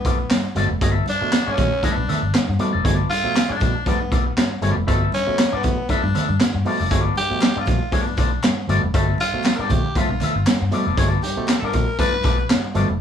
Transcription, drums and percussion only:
0.05 kick, closed hi-hat
0.30 snare, clap, closed hi-hat, high conga
0.55 closed hi-hat, high conga
0.81 kick, closed hi-hat
1.06 closed hi-hat, muted conga
1.32 snare, clap, closed hi-hat, high conga
1.57 kick, closed hi-hat, muted conga, low conga
1.83 kick, closed hi-hat, muted conga
2.09 closed hi-hat, low conga
2.34 snare, clap, closed hi-hat, high conga
2.59 closed hi-hat, high conga
2.85 kick, closed hi-hat
3.09 closed hi-hat, muted conga
3.35 snare, clap, closed hi-hat, high conga
3.60 kick, closed hi-hat, muted conga
3.86 kick, closed hi-hat, muted conga
4.12 kick, closed hi-hat
4.37 snare, clap, closed hi-hat, high conga
4.62 closed hi-hat, high conga
4.88 kick, closed hi-hat, muted conga
5.12 closed hi-hat, muted conga
5.38 snare, clap, closed hi-hat, high conga
5.63 kick, closed hi-hat, muted conga
5.89 kick, closed hi-hat, muted conga
6.15 closed hi-hat, low conga
6.40 snare, clap, closed hi-hat, high conga
6.65 open hi-hat, high conga
6.91 kick, closed hi-hat, muted conga
7.15 closed hi-hat, muted conga
7.41 snare, clap, closed hi-hat, high conga
7.43 clap
7.66 kick, closed hi-hat, muted conga
7.92 kick, closed hi-hat, muted conga
8.18 kick, clap, closed hi-hat
8.43 snare, clap, closed hi-hat, high conga
8.68 closed hi-hat, high conga
8.94 kick, closed hi-hat, muted conga
9.18 closed hi-hat, muted conga
9.44 snare, clap, closed hi-hat, high conga
9.46 clap
9.70 kick, closed hi-hat, muted conga, low conga
9.96 kick, closed hi-hat, muted conga
10.21 clap, closed hi-hat, low conga
10.47 snare, clap, closed hi-hat, high conga
10.71 closed hi-hat, high conga
10.97 kick, closed hi-hat, muted conga
11.22 closed hi-hat, muted conga
11.48 snare, clap, closed hi-hat, high conga
11.73 kick, closed hi-hat, muted conga
11.99 kick, closed hi-hat, muted conga
12.24 kick, clap, closed hi-hat
12.50 snare, clap, closed hi-hat, high conga
12.74 closed hi-hat, high conga

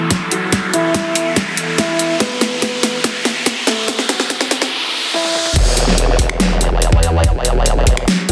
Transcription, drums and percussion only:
0.10 kick, snare, closed hi-hat
0.31 closed hi-hat
0.52 kick, snare, closed hi-hat
0.73 closed hi-hat
0.94 kick, snare, closed hi-hat
1.15 open hi-hat
1.36 kick, snare, closed hi-hat
1.57 closed hi-hat
1.78 kick, snare, closed hi-hat
1.99 closed hi-hat
2.20 kick, snare, closed hi-hat
2.41 snare, closed hi-hat
2.62 kick, snare, closed hi-hat
2.83 snare, open hi-hat
3.04 kick, snare, closed hi-hat
3.25 snare, closed hi-hat
3.46 kick, snare, closed hi-hat
3.67 snare, closed hi-hat
3.88 kick, snare, closed hi-hat
3.99 snare
4.09 snare, closed hi-hat
4.20 snare
4.30 kick, snare, closed hi-hat
4.41 snare
4.51 snare, open hi-hat
4.62 snare
5.14 high tom
5.25 high tom
5.35 mid tom
5.46 mid tom
5.56 kick, closed hi-hat, crash
5.77 closed hi-hat
5.88 snare
5.98 closed hi-hat
6.19 kick, open hi-hat
6.29 finger snap
6.40 snare, closed hi-hat
6.61 closed hi-hat
6.82 closed hi-hat
6.92 kick
7.03 closed hi-hat
7.24 kick, closed hi-hat
7.45 closed hi-hat
7.66 closed hi-hat
7.87 kick, open hi-hat
7.97 finger snap
8.08 snare, closed hi-hat
8.29 closed hi-hat

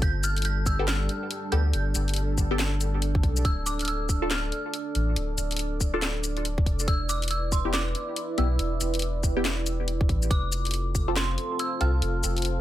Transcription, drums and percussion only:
0.02 kick, closed hi-hat
0.23 closed hi-hat, shaker
0.36 closed hi-hat
0.42 closed hi-hat
0.45 closed hi-hat
0.66 kick, shaker
0.88 snare, clap, closed hi-hat
1.09 closed hi-hat
1.31 closed hi-hat
1.52 closed hi-hat
1.73 closed hi-hat
1.95 closed hi-hat, shaker
2.08 closed hi-hat
2.14 closed hi-hat
2.16 closed hi-hat
2.38 kick, shaker
2.59 snare, clap, closed hi-hat
2.81 closed hi-hat, shaker
3.02 closed hi-hat
3.15 kick
3.23 kick, closed hi-hat
3.37 shaker
3.45 kick, closed hi-hat
3.66 closed hi-hat, shaker
3.79 closed hi-hat
3.85 closed hi-hat
3.88 closed hi-hat
4.09 kick, shaker
4.31 snare, clap, closed hi-hat
4.52 closed hi-hat
4.74 closed hi-hat
4.95 closed hi-hat
5.16 closed hi-hat
5.38 closed hi-hat, shaker
5.51 closed hi-hat
5.56 closed hi-hat
5.59 closed hi-hat
5.81 kick, shaker
6.02 snare, clap, closed hi-hat
6.24 closed hi-hat, shaker
6.37 closed hi-hat
6.45 closed hi-hat
6.58 kick
6.66 kick, closed hi-hat
6.79 shaker
6.88 kick, closed hi-hat
7.09 closed hi-hat, shaker
7.22 closed hi-hat
7.28 closed hi-hat
7.31 closed hi-hat
7.52 kick, shaker
7.74 snare, clap, closed hi-hat
7.95 closed hi-hat
8.16 closed hi-hat
8.38 closed hi-hat
8.59 closed hi-hat
8.81 closed hi-hat, shaker
8.94 closed hi-hat
8.99 closed hi-hat
9.02 closed hi-hat
9.23 kick, shaker
9.45 snare, clap, closed hi-hat
9.66 closed hi-hat, shaker
9.88 closed hi-hat
10.01 kick
10.09 kick, closed hi-hat
10.22 shaker
10.31 kick, closed hi-hat
10.52 closed hi-hat, shaker
10.65 closed hi-hat
10.71 closed hi-hat
10.74 closed hi-hat
10.95 kick, shaker
11.16 snare, clap, closed hi-hat
11.38 closed hi-hat
11.59 closed hi-hat
11.81 closed hi-hat
12.02 closed hi-hat
12.24 closed hi-hat, shaker
12.37 closed hi-hat
12.42 closed hi-hat
12.45 closed hi-hat

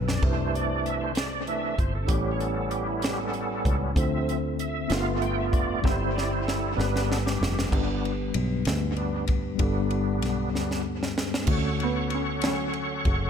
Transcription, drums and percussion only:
0.09 snare
0.22 kick, splash
0.55 closed hi-hat
0.86 closed hi-hat
1.15 snare, closed hi-hat
1.47 closed hi-hat
1.78 kick, closed hi-hat
2.08 kick, closed hi-hat
2.40 closed hi-hat
2.71 closed hi-hat
3.02 snare, closed hi-hat
3.34 closed hi-hat
3.65 kick, closed hi-hat
3.96 kick, closed hi-hat
4.29 closed hi-hat
4.59 closed hi-hat
4.90 snare, closed hi-hat
5.22 closed hi-hat
5.53 kick, closed hi-hat
5.84 kick, snare
6.18 snare
6.48 snare
6.80 snare
6.96 snare
7.12 snare
7.27 snare
7.43 snare
7.59 snare
7.72 kick, crash
8.05 ride bell
8.34 ride bell
8.65 snare, ride bell
8.96 ride bell
9.28 kick, ride bell
9.59 kick, ride bell
9.90 ride bell
10.22 snare, ride bell
10.55 snare
10.71 snare
11.03 snare
11.18 snare
11.34 snare
11.47 kick, crash
11.80 ride bell
12.10 ride bell
12.42 snare, ride bell
12.73 ride bell
13.05 kick, ride bell

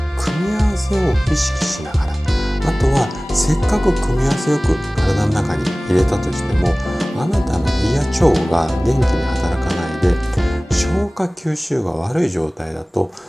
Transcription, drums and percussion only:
0.26 snare, closed hi-hat
0.59 kick, closed hi-hat
0.93 closed hi-hat
1.13 kick
1.27 kick, closed hi-hat
1.61 snare, closed hi-hat
1.94 kick, closed hi-hat
2.14 closed hi-hat
2.28 kick, closed hi-hat
2.62 closed hi-hat
2.81 kick
2.95 snare, closed hi-hat
3.29 closed hi-hat
3.63 kick, closed hi-hat
3.96 closed hi-hat
4.31 snare, closed hi-hat
4.64 kick, snare, closed hi-hat
4.84 closed hi-hat
4.98 kick, closed hi-hat
5.32 closed hi-hat
5.65 snare, closed hi-hat
5.99 kick, closed hi-hat
6.33 closed hi-hat
6.52 kick
6.66 kick, closed hi-hat
7.00 snare, closed hi-hat
7.33 kick, closed hi-hat
7.53 closed hi-hat
7.67 kick, closed hi-hat
8.01 closed hi-hat
8.20 kick
8.35 snare, closed hi-hat
8.68 closed hi-hat
9.02 kick, closed hi-hat
9.36 closed hi-hat
9.70 snare, closed hi-hat
10.03 kick, snare, closed hi-hat
10.23 closed hi-hat
10.37 kick, snare
10.71 kick, snare

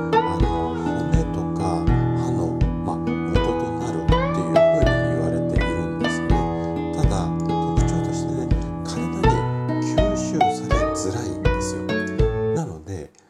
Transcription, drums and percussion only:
0.40 kick
1.14 kick
1.87 kick
2.61 kick
3.35 kick
4.08 kick
4.82 kick
5.56 kick
6.30 kick
7.03 kick
7.77 kick
8.51 kick
9.24 kick
9.98 kick
10.72 kick
11.46 kick
12.19 kick

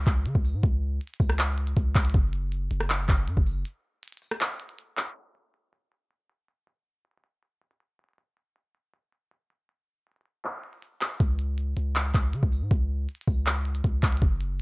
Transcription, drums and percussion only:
0.07 kick, clap, closed hi-hat
0.26 closed hi-hat
0.35 kick
0.45 open hi-hat
0.63 kick, closed hi-hat
1.01 closed hi-hat
1.07 closed hi-hat
1.14 closed hi-hat
1.20 kick, open hi-hat
1.29 cross-stick
1.39 clap, closed hi-hat
1.58 closed hi-hat
1.67 closed hi-hat
1.77 kick, closed hi-hat
1.95 kick, clap, closed hi-hat
2.00 closed hi-hat
2.05 closed hi-hat
2.10 closed hi-hat
2.14 kick, closed hi-hat
2.33 closed hi-hat
2.52 closed hi-hat
2.71 closed hi-hat
2.80 cross-stick
2.90 clap, closed hi-hat
3.09 kick, clap, closed hi-hat
3.28 closed hi-hat
3.37 kick
3.47 open hi-hat
3.65 closed hi-hat
4.03 closed hi-hat
4.08 closed hi-hat
4.12 closed hi-hat
4.17 closed hi-hat
4.22 open hi-hat
4.31 cross-stick
4.41 clap, closed hi-hat
4.60 closed hi-hat
4.69 closed hi-hat
4.79 closed hi-hat
4.97 clap, open hi-hat
5.35 closed hi-hat
5.54 closed hi-hat
5.73 closed hi-hat
5.92 closed hi-hat
6.11 closed hi-hat
6.30 closed hi-hat
6.48 closed hi-hat
6.67 closed hi-hat
7.05 closed hi-hat
7.11 closed hi-hat
7.18 closed hi-hat
7.24 closed hi-hat
7.43 closed hi-hat
7.62 closed hi-hat
7.71 closed hi-hat
7.80 closed hi-hat
7.99 closed hi-hat
8.04 closed hi-hat
8.09 closed hi-hat
8.13 closed hi-hat
8.18 closed hi-hat
8.37 closed hi-hat
8.56 closed hi-hat
8.75 closed hi-hat
8.94 closed hi-hat
9.12 closed hi-hat
9.31 closed hi-hat
9.50 closed hi-hat
9.69 closed hi-hat
10.07 closed hi-hat
10.12 closed hi-hat
10.16 closed hi-hat
10.21 closed hi-hat
10.26 closed hi-hat
10.45 clap, closed hi-hat
10.64 closed hi-hat
10.73 closed hi-hat
10.82 closed hi-hat
11.01 clap, closed hi-hat
11.20 kick, closed hi-hat
11.39 closed hi-hat
11.58 closed hi-hat
11.77 closed hi-hat
11.96 clap, closed hi-hat
12.14 kick, clap, closed hi-hat
12.33 closed hi-hat
12.43 kick
12.52 open hi-hat
12.71 kick, closed hi-hat
13.09 closed hi-hat
13.15 closed hi-hat
13.21 closed hi-hat
13.27 kick, open hi-hat
13.46 clap, closed hi-hat
13.65 closed hi-hat
13.75 closed hi-hat
13.84 kick, closed hi-hat
14.03 kick, clap, closed hi-hat
14.08 closed hi-hat
14.12 closed hi-hat
14.17 closed hi-hat
14.22 kick, closed hi-hat
14.41 closed hi-hat

